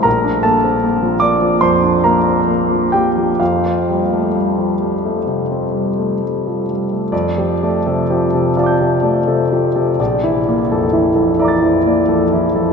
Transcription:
<<
  \new Staff \with { instrumentName = "Grand piano" } { \time 4/4 \key f \major \tempo 4 = 78 <bes' bes''>8 <a' a''>4 <d'' d'''>8 <c'' c'''>8 <bes' bes''>4 <g' g''>8 | <f' f''>2.~ <f' f''>8 r8 | r2 <f'' a'' d''' g'''>2 | r2 <e'' bes'' d''' a'''>2 | }
  \new Staff \with { instrumentName = "Grand piano" } { \time 4/4 \key f \major bes,,16 d'16 bes16 c'16 bes16 f16 bes16 f16 f,16 d'16 bes16 c'16 bes16 f16 bes16 f16 | f,16 c'16 g16 a16 g16 f16 g16 a16 c16 c'16 g16 a16 g16 f16 g16 a16 | \tuplet 3/2 { <f, d''>8 <f g'>8 <a d''>8 <c a'>8 <f g'>8 <c a'>8 <f d''>8 <c g'>8 <a d''>8 <c a'>8 <f g'>8 <c a'>8 } | \tuplet 3/2 { <bes,, d''>8 <e e'>8 <bes d''>8 <f, a'>8 <e e'>8 <f, a'>8 <e d''>8 <f, e'>8 <bes d''>8 <f, a'>8 <e e'>8 <f, a'>8 } | }
>>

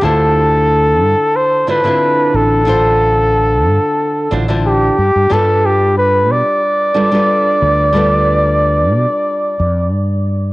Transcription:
<<
  \new Staff \with { instrumentName = "Flugelhorn" } { \time 4/4 \key d \dorian \tempo 4 = 91 a'2 c''8 b'4 a'8~ | a'2~ a'8 r8 g'4 | a'8 g'8 b'8 d''2~ d''8~ | d''2. r4 | }
  \new Staff \with { instrumentName = "Nylon-string guitar" } { \time 4/4 \key d \dorian <d d' e' f' c''>2~ <d d' e' f' c''>8 <d d' e' f' c''>16 <d c' d' e' f'>4~ <d c' d' e' f'>16 | <d d' e' f' c''>2~ <d d' e' f' c''>8 <d d' e' f' c''>16 <d d' e' f' c''>8. r8 | <g d' f' a' b'>2~ <g d' f' a' b'>8 <g d' f' a' b'>16 <g d' f' a' b'>4~ <g d' f' a' b'>16 | <g d' f' a' b'>2~ <g d' f' a' b'>8 r4. | }
  \new Staff \with { instrumentName = "Fretless electric bass" } { \clef bass \time 4/4 \key d \dorian d,4. g,16 r4. r16 a,,8~ | a,,4. g,16 r8. a,,8. r16 g,16 g,16 | g,4. b,16 r4. r16 d,8~ | d,4. b,16 r8. f,8 g,8. r16 | }
>>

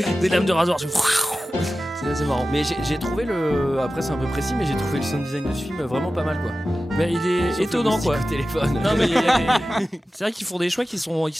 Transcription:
<<
  \new Staff \with { instrumentName = "Violin section" } { \time 4/4 \key f \major \tempo 4 = 123 <a' c'' f''>8 <a' c'' f''>8 r2 <a' c'' f''>8 r8 | \key d \minor r1 | r4. c'''8 ees'''8 ees'''8. r8. | r1 |
r1 | }
  \new Staff \with { instrumentName = "Bandoneon" } { \time 4/4 \key f \major r2. r8 <e' e''>8 | \key d \minor <a' a''>8 <g' g''>4. <f' f''>8 <e' e''>8 <d' d''>8 <c' c''>8~ | <c' c''>8 <g' g''>2 r4 <f' f''>8 | <e' e''>8 <d' d''>4 r8 <bes' bes''>8 <a' a''>4 <g' g''>8 |
<e' e''>8 <f' f''>4 <f' f''>16 <g' g''>16 <a' a''>8 <e' e''>4 <e' e''>8 | }
  \new Staff \with { instrumentName = "Clarinet" } { \time 4/4 \key f \major r8 bes'8 c''8 a'8 a'4 c''4 | \key d \minor r1 | r4. bes'8 c''4~ c''16 r8. | r1 |
r1 | }
  \new Staff \with { instrumentName = "String section" } { \time 4/4 \key f \major <f' g' a'>8 <f' g' a'>8 r2 <f' g' a'>8 r8 | \key d \minor <f d' e'>4. <f d' e'>8 <bes d' f'>8 r8 <bes d' f'>8 r8 | <g c' e'>4. <g c' e'>8 <a ees' f'>8 r8 <a ees' f'>8 r8 | <bes d' f'>4. <bes d' f'>8 <bes d' g'>8 r8 <bes d' g'>8 r8 |
<a d' f'>4. <a d' f'>8 <a cis' e'>8 r8 <a cis' e'>8 r8 | }
  \new Staff \with { instrumentName = "Upright piano" } { \clef bass \time 4/4 \key f \major <f g a>8 <f g a>8 r2 <f g a>8 r8 | \key d \minor <d, d f a e'>4. <a,, a, d f a e'>8 <bes,, bes, d f bes f'>8 r8 <f,, f, d f bes f'>8 r32 a,,32 bes,,32 b,,32 | <c, c e g e'>4. <g,, g, c e g e'>8 <f, c f a ees'>8 r8 <c, c f a ees'>8 r32 d,32 ees,32 e,32 | <f, d f bes f'>4. <f, d f bes f'>8 <g,, g, d g bes g'>8 r8 <d, d g bes g'>8 r32 fis,,32 g,,32 gis,,32 |
<a,, a, d f a f'>4. <a,, a, d f a f'>8 <a,, a, cis e a e'>8 r8 <e,, e, cis e a e'>8 r32 b,,32 c,32 r32 | }
  \new Staff \with { instrumentName = "Double bass" } { \clef bass \time 4/4 \key f \major f,8 f,8 r2 f,8 r8 | \key d \minor d,4. a,,8 bes,,8 r8 f,,8 bes,,8 | c,4. g,,8 f,8 r8 c,8 ees,8 | f,4. f,8 g,,8 r8 d,8 g,,8 |
a,,4. a,,8 a,,8 r8 e,,8 c,8 | }
>>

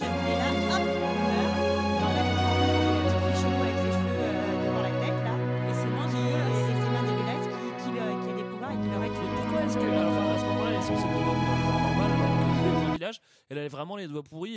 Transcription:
<<
  \new Staff \with { instrumentName = "Violin section" } { \time 4/4 \key b \major \tempo 4 = 55 eis''4 gis''4 fis''4 cis''4 | cis''4 b'2~ b'8 r8 | \key gis \minor r4 dis''4 gis''4. fis''8 | }
  \new Staff \with { instrumentName = "Violin section" } { \time 4/4 \key b \major << { cis''4 cis''4 fis'2 | fis'4 dis'4 gis'4 fis'4 | \key gis \minor b'4 b'4 b'2 | } \\ { cis'4 b8 cis'8 dis'4 cis'4 | dis'4 r2. | dis'4 dis'4 e'4 e'4 | } >> }
  \new Staff \with { instrumentName = "French horn section" } { \time 4/4 \key b \major r1 | r1 | \key gis \minor <b dis'>1 | }
  \new Staff \with { instrumentName = "Viola section" } { \time 4/4 \key b \major << { ais8 gis8 gis4 b4 ais8 ais8 | b1 | \key gis \minor dis'4 b2 cis'8 dis'8 | } \\ { eis2 dis4 fis4 | fis1 | gis8 ais8 b8 b8 gis8 ais8 b4 | } >> }
  \new Staff \with { instrumentName = "Cello section" } { \clef bass \time 4/4 \key b \major eis,2 fis,4 fis,4 | b,1 | \key gis \minor gis,2 e,2 | }
  \new Staff \with { instrumentName = "Double bass section" } { \clef bass \time 4/4 \key b \major r1 | r1 | \key gis \minor gis,,2 e,,2 | }
>>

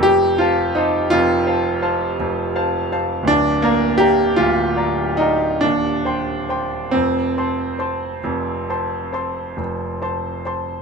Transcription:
\new Staff \with { instrumentName = "Grand piano" } { \time 9/8 \key f \mixolydian \tempo 4. = 48 << { <f,, f,>8 <c'' f'' a''>8 <c'' f'' a''>8 <f,, f,>8 <c'' f'' a''>8 <c'' f'' a''>8 <f,, f,>8 <c'' f'' a''>8 <c'' f'' a''>8 | <d,, d,>8 <d'' f'' bes''>8 <d'' f'' bes''>8 <d,, d,>8 <d'' f'' bes''>8 <d'' f'' bes''>8 <ees,, ees,>8 <c'' g'' c'''>8 <c'' g'' c'''>8 | <f,, f,>8 <c'' a'' c'''>8 <c'' a'' c'''>8 <f,, f,>8 <c'' a'' c'''>8 <c'' a'' c'''>8 <f,, f,>8 <c'' a'' c'''>8 <c'' a'' c'''>8 | } \\ { g'8 f'8 ees'8 f'2~ f'8 r8 | d'8 bes8 g'8 f'4 ees'8 d'4. | c'2. r4. | } >> }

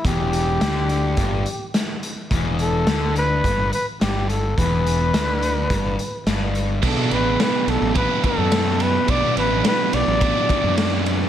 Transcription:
<<
  \new Staff \with { instrumentName = "Trumpet" } { \time 4/4 \key e \minor \tempo 4 = 106 g'2. r4 | r8 a'4 b'4 b'8 g'8 a'8 | b'2. r4 | a'8 b'8 b'8 a'8 b'8 a'4 b'8 |
d''8 b'8 b'8 d''2 r8 | }
  \new Staff \with { instrumentName = "Overdriven electric guitar" } { \time 4/4 \key e \minor r1 | r1 | r1 | <fis b d'>2 <fis b d'>2 |
<fis b d'>2 <fis b d'>2 | }
  \new Staff \with { instrumentName = "Distorted electric guitar" } { \clef bass \time 4/4 \key e \minor e,4 d4 g,8 r4. | e,4 d4 g,8 r8 g,4 | e,4 d4 g,8 r8 g,4 | <b, fis b d' fis'>2~ <b, fis b d' fis'>8 <b, fis b d' fis'>8 <b, fis b d' fis'>4 |
<b, fis b d' fis'>2~ <b, fis b d' fis'>8 <b, fis b d' fis'>8 <b, fis b d' fis'>4 | }
  \new Staff \with { instrumentName = "Fingered electric bass" } { \clef bass \time 4/4 \key e \minor e,,4 d,4 g,,8 r4. | e,,4 d,4 g,,8 r8 g,,4 | e,,4 d,4 g,,8 r8 g,,4 | b,,16 b,16 a,,8 r8 b,,16 a,,8 r8 fis,4~ fis,16 |
b,,16 b,16 a,,8 r8 b,,16 a,,8 r8 fis,4~ fis,16 | }
  \new DrumStaff \with { instrumentName = "Drums" } \drummode { \time 4/4 <hh bd>8 hh8 <hh sn>8 hh8 <hh bd>8 hh8 <hh sn>8 hh8 | <hh bd>8 hh8 <hh sn>8 hh8 <hh bd>8 hh8 <hh sn>8 hh8 | <hh bd>8 hh8 <hh sn>8 hh8 <hh bd>8 hh8 <hh sn>8 hh8 | <cymc bd>8 cymr8 <cymr sn>8 cymr8 <bd cymr>8 <bd cymr>8 <cymr sn>8 cymr8 |
<bd cymr>8 cymr8 <cymr sn>8 cymr8 <bd cymr>8 <bd cymr>8 <cymr sn>8 cymr8 | }
>>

